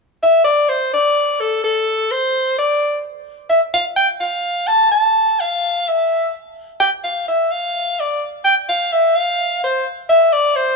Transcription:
soprano saxophone
0.23 E5
0.44 D5
0.69 C5
0.94 D5
1.41 A4
1.64 A4
2.11 C5
2.59 D5
3.50 E5
3.74 F5
3.97 G5
4.20 F5
4.67 A5
4.91 A5
5.40 F5
5.88 E5
6.80 G5
7.04 F5
7.28 E5
7.51 F5
8.00 D5
8.45 G5
8.69 F5
8.92 E5
9.15 F5
9.64 C5
10.10 E5
10.33 D5
10.56 C5

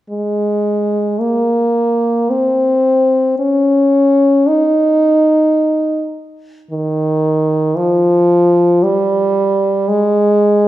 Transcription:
french horn
0.10 G#3
1.21 A#3
2.30 C4
3.39 C#4
4.48 D#4
6.71 D#3
7.76 F3
8.83 G3
9.88 G#3

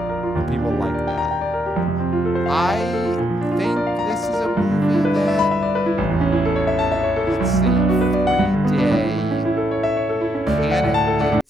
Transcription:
grand piano
Already playing: A#1 F2 D4 F4 A#4 F5 A#5
0.00 D5
0.10 A#4
0.23 F4
0.35 D#2
0.47 A#2
0.59 D4
0.70 G4
0.82 A#4
0.94 D5
1.07 G5
1.18 A#5
1.31 G5
1.41 D5
1.54 A#4
1.66 G4
1.76 F2
1.87 C3
2.00 C4
2.13 F4
2.25 A4
2.35 C5
2.46 F5
2.57 A5
2.69 F5
2.80 C5
2.93 A4
3.05 F4
3.18 A#2
3.29 F3
3.41 D4
3.52 F4
3.64 A#4
3.76 D5
3.87 F5
3.99 A#5
4.10 F5
4.23 D5
4.33 A#4
4.45 F4
4.57 G2
4.71 D3
4.82 D4
4.94 E4
5.05 B4
5.16 D5
5.28 E5
5.39 B5
5.51 E5
5.63 D5
5.75 B4
5.86 E4
5.98 A1
6.10 E2
6.21 C#4
6.32 E4
6.45 A4
6.56 C#5
6.67 E5
6.79 A5
6.92 E5
7.03 C#5
7.16 A4
7.27 E4
7.40 B1
7.53 F#2
7.66 B3
7.76 D4
7.89 F#4
8.01 B4
8.14 D5
8.27 F#5
8.39 G2
8.53 D3
8.65 B3
8.78 D4
8.91 A2
9.05 E3
9.18 A3
9.31 C#4
9.45 E4
9.57 A4
9.71 C#5
9.83 E5
9.96 C#5
10.09 A4
10.21 E4
10.34 C#4
10.47 D2 D5
10.58 A4
10.71 D5 F#5
10.83 A2
10.94 A5
11.07 A4
11.20 A3 D5 F#5
11.32 A2 D4

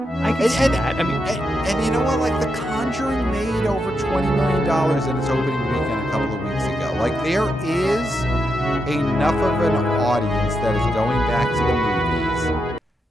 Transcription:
pipe organ
0.06 E2 E3 C#4 E5
0.48 B1 B2 D#4
0.91 C#2 C#3 E4
1.12 F#4
1.34 D#2 D#3 G#4 D#5
1.76 A4
1.97 C#5
2.18 G#4 D#5
2.40 E5
2.62 C#2 C#3 F#4 F#5
2.82 E5
3.03 B1 B2 G#4 D#5
3.24 C#5
3.45 A1 A2 A4 B4
3.66 A4
3.89 C#2 C#3 G#4
4.30 F#4
4.73 E4
4.94 F#4
5.16 C2 C3 G#4 C5
5.57 D#2 D#3 F#4
5.79 E4
5.99 C#2 C#3 D#4
6.42 C2 C3 G#4 D#5
6.84 D#2 D#3 F#4
7.04 E4
7.25 C2 C3 D#4
7.66 C#2 C#3 C#4 E5
8.09 B1 B2 D#4
8.29 E4
8.51 C#2 C#3 F#4
8.93 G#2 G#3 E4 D#5
9.15 C#5
9.35 B4
9.57 A4
9.78 B4
10.00 C#5
10.20 G#1 G#2 G#4 D#5
10.62 A#1 A#2 C#5
11.04 B1 B2 B4
11.26 C#2 C#3
11.47 D#2 D#3 F#4
11.90 E2 E3
12.10 E4
12.31 D#2 D#3 F#4
12.53 G#4
12.73 C#2 C#3 A#4

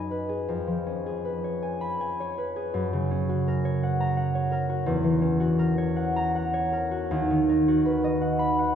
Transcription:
harp
Already playing: F#2 F#3 D#4 F#4 G#4 D#5 F#5 G#5 B5
0.11 B4
0.29 G#4
0.49 F2
0.67 F3
0.87 C#4
1.06 G#4
1.25 B4
1.44 C#5
1.62 G#5
1.81 B5
2.00 G#5
2.20 C#5
2.38 B4
2.56 G#4
2.74 F#2
2.93 C#3
3.11 C#4
3.29 F#4
3.48 A#4
3.65 C#5
3.83 F#5
4.00 A#5
4.17 F#5
4.35 C#5
4.52 A#4
4.69 F#4
4.86 E2
5.04 E3
5.22 C#4
5.40 F#4
5.59 A#4
5.78 C#5
5.96 F#5
6.16 A#5
6.35 F#5
6.53 C#5
6.72 A#4
6.91 F#4
7.11 D#2
7.30 D#3
7.49 D#4
7.68 F#4
7.85 B4
8.04 D#5
8.21 F#5
8.39 B5
8.59 F#5

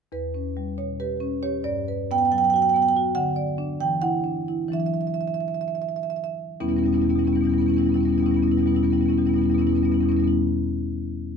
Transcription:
marimba
0.12 E2 B4
0.34 C#4
0.57 G3
0.78 B2 C#5
1.00 G4 B4
1.20 C#4
1.43 G4 C#5
1.64 G2 D5
1.88 B4
2.11 B3 G5
2.18 G5
2.25 G5
2.32 F#3 G5
2.38 G5
2.44 G5
2.50 F#4 G5
2.56 G5
2.62 G5
2.69 G5
2.74 B3 G5
2.82 G5
2.89 G5
2.97 F#4
3.15 D3 F#5
3.36 D5
3.58 D4
3.80 E3 G5
4.02 E4 F#5
4.24 D4
4.48 E4
4.68 E3 F#3 D4
4.73 E5
4.80 E5
4.86 E5
4.94 E5
5.01 E5
5.07 E5
5.14 E5
5.21 E5
5.28 E5
5.34 E5
5.40 E5
5.48 E5
5.54 E5
5.61 E5
5.68 E5
5.75 E5
5.82 E5
5.89 E5
5.96 E5
6.03 E5
6.10 E5
6.16 E5
6.24 E5
6.60 E2 B2 G3 B3 C#4 E4
6.68 E2 B2 G3 B3 C#4 E4
6.76 B2 G3 B3 C#4 E4
6.83 E2 G3 B3 C#4 E4
6.88 B2
6.93 E2 G3 B3 C#4 E4
6.98 B2 C#4 E4
7.02 E2 G3 B3
7.07 B2 B3 C#4 E4
7.11 G3
7.15 E2 B2 G3 B3 C#4 E4
7.24 E2 B2 G3 B3 C#4 E4
7.33 E2 B2 G3 B3 C#4 E4
7.41 B2 G3 B3 C#4
7.45 E2 E4
7.50 B2 G3 B3 C#4 E4
7.55 E2 B3
7.60 B2 G3 C#4 E4
7.66 E2 B3 C#4
7.70 B2 G3 E4
7.74 E2 B3 C#4
7.78 B2 G3 B3 E4
7.84 E2 G3 C#4 E4
7.89 B2 B3 C#4
7.94 E2 G3 B3 E4
7.99 B2 C#4
8.03 E2 G3 B3 E4
8.07 B2 C#4 E4
8.13 B2 G3 B3
8.18 E2 B3 C#4 E4
8.23 B2 G3 C#4 E4
8.28 E2 G3 B3
8.34 B2 B3 C#4 E4
8.38 E2 G3
8.42 B2 B3 C#4 E4
8.48 E2 G3 C#4 E4
8.52 B2 B3
8.57 E2 G3 B3 C#4 E4
8.63 B2 G3
8.67 B3 C#4 E4
8.72 E2 B2 G3 B3
8.76 C#4 E4
8.81 E2 B2 G3 B3 C#4 E4
8.90 B2 G3 B3 C#4 E4
8.94 E2 B3
9.00 B2 G3 C#4 E4
9.06 E2 B2 G3 B3 C#4
9.10 B3 E4
9.18 E2 B2 G3 C#4 E4
9.22 B3 C#4
9.26 E2 B2 G3 B3 E4
9.33 B2 G3 C#4 E4
9.38 E2 G3 B3 C#4
9.44 B2 B3 E4
9.49 E2 G3 C#4 E4
9.54 B2 B3 C#4
9.59 E2 G3 B3 E4
9.64 B2 G3 C#4 E4
9.69 E2 B2 B3
9.75 G3 B3 C#4 E4
9.81 E2 B2 G3 C#4 E4
9.85 B2 B3
9.92 E2 G3 B3 C#4 E4
9.97 B2 G3 B3 C#4
10.03 E2 B2 E4
10.09 E2 G3 B3 C#4 E4
10.13 B2 B3 C#4
10.19 E2 B2 G3 E4
10.24 G3 B3 C#4 E4

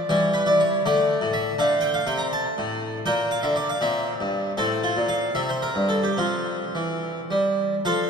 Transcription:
harpsichord
0.09 E3 G3 C#5
0.34 B4
0.46 E4 D5
0.60 C#5
0.86 D3 A3 D5
1.21 A2
1.33 E5
1.58 D3 A3 F5
1.81 G5
1.94 F5
2.07 C3 G5
2.18 A#5
2.33 A5
2.58 A2
3.06 A#2 A#3 G5
3.31 F5
3.43 D3 E5
3.56 D5
3.69 F5
3.81 A#2 C4 E5
4.20 G2
4.57 A2 C4 A4
4.84 F4
4.96 A#2
5.08 F5
5.35 C3 C4 E5
5.49 C5
5.62 A#4
5.75 G2
5.89 A4
6.03 G4
6.17 F3 C4 F4
6.75 E3
7.31 G3
7.85 F3 A4 C5 F5

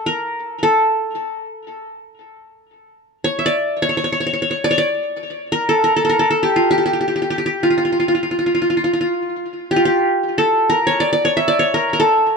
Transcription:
qanun
Already playing: A4
0.06 A#4
0.63 A4
3.24 C#5
3.39 E5
3.46 D5
3.82 C#5
3.89 C#5
3.97 C#5
4.04 C#5
4.12 C#5
4.20 C#5
4.27 C#5
4.33 C#5
4.42 C#5
4.51 C#5
4.64 D5
4.71 C#5
4.78 D5
5.52 A#4
5.69 A4
5.84 A#4
5.96 A4
6.05 A4
6.10 A#4
6.19 A4
6.31 A4
6.43 G4
6.56 F4
6.71 G4
6.78 G4
6.86 G4
6.93 G4
7.01 G4
7.08 G4
7.16 G4
7.22 G4
7.30 G4
7.38 G4
7.46 G4
7.63 F4
7.70 F4
7.78 F4
7.85 F4
7.92 F4
8.00 F4
8.08 F4
8.15 F4
8.23 F4
8.31 F4
8.39 F4
8.46 F4
8.55 F4
8.62 F4
8.70 F4
8.77 F4
8.84 F4
8.93 F4
9.01 F4
9.71 G4
9.76 F4
9.85 G4
10.38 A4
10.70 A#4
10.87 C#5
11.00 D5
11.13 D5
11.25 C#5
11.37 E5
11.48 D5
11.59 C#5
11.74 A#4
11.93 A#4
12.00 A4

